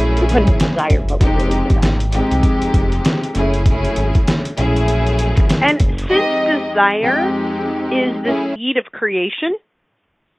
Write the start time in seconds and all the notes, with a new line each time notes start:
Already playing: A#1 F#2 A3 C#4 E4 G#4
0.17 closed hi-hat
0.29 snare, closed hi-hat
0.47 G#1, kick, closed hi-hat
0.60 snare, closed hi-hat
0.79 closed hi-hat
0.90 F#1, kick, closed hi-hat
1.09 closed hi-hat
1.21 F1 F2 G#3 C4 D#4 G4, kick, closed hi-hat
1.40 closed hi-hat
1.51 closed hi-hat
1.70 G#1, kick, closed hi-hat
1.82 snare, closed hi-hat
2.00 closed hi-hat
2.12 F2 G#3 C4 D#4 G4, closed hi-hat
2.31 C2, closed hi-hat
2.43 kick, closed hi-hat
2.62 F1, closed hi-hat
2.74 F1, kick, closed hi-hat
2.92 closed hi-hat
3.05 snare, closed hi-hat
3.24 closed hi-hat
3.35 F#1 F#2 A3 C#4 E4 G#4, closed hi-hat
3.54 closed hi-hat
3.66 F#2 A3 C#4 E4 G#4, kick, closed hi-hat
3.85 closed hi-hat
3.96 G#1, closed hi-hat
4.15 kick, closed hi-hat
4.27 snare, closed hi-hat
4.45 closed hi-hat
4.57 A#1 F#2 A3 C#4 E4 G#4, closed hi-hat
4.76 closed hi-hat
4.88 closed hi-hat
5.07 closed hi-hat
5.19 closed hi-hat
5.37 G#1, kick, closed hi-hat
5.49 snare, closed hi-hat
5.68 closed hi-hat
5.80 F#1, kick, closed hi-hat
5.98 closed hi-hat
6.09 F2 G#3 C4 D#4 G4 D#5
7.02 F2 G#3 C4 D#4 G4 G5
8.25 F#2 A3 C#4 E4 G#4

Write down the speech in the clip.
we couldn't desire what we really desired. Mhm and since desire is the seed of creation